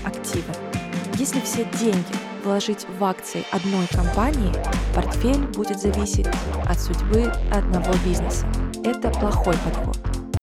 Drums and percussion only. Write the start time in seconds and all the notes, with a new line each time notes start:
0.14 closed hi-hat
0.24 closed hi-hat
0.34 kick, snare, closed hi-hat
0.54 open hi-hat
0.74 kick, snare, closed hi-hat
0.94 snare
1.04 closed hi-hat
1.14 kick, snare, closed hi-hat
1.34 snare, closed hi-hat
1.54 kick, snare, closed hi-hat
1.74 snare, closed hi-hat
1.84 closed hi-hat
1.94 kick, snare, closed hi-hat
2.14 snare, open hi-hat
3.54 high tom
3.64 high tom
3.74 mid tom
3.84 mid tom
3.94 kick, closed hi-hat, crash
4.04 closed hi-hat
4.14 closed hi-hat
4.34 closed hi-hat
4.54 open hi-hat
4.64 closed hi-hat
4.74 snare, clap, closed hi-hat
4.94 closed hi-hat
5.14 closed hi-hat
5.34 open hi-hat
5.54 closed hi-hat
5.64 closed hi-hat
5.74 closed hi-hat
5.94 closed hi-hat
6.14 kick, open hi-hat
6.24 closed hi-hat
6.34 snare, clap, closed hi-hat
6.54 closed hi-hat
6.64 kick
6.74 closed hi-hat
6.94 open hi-hat
7.14 kick, closed hi-hat
7.24 closed hi-hat
7.34 closed hi-hat
7.54 closed hi-hat
7.74 open hi-hat
7.84 closed hi-hat
7.94 snare, clap, closed hi-hat
8.14 closed hi-hat
8.34 closed hi-hat
8.54 open hi-hat
8.74 closed hi-hat
8.84 closed hi-hat
8.94 closed hi-hat
9.14 closed hi-hat
9.34 kick, open hi-hat
9.44 closed hi-hat
9.54 snare, clap, closed hi-hat
9.74 closed hi-hat
9.84 kick
9.94 closed hi-hat
10.14 open hi-hat
10.34 kick, closed hi-hat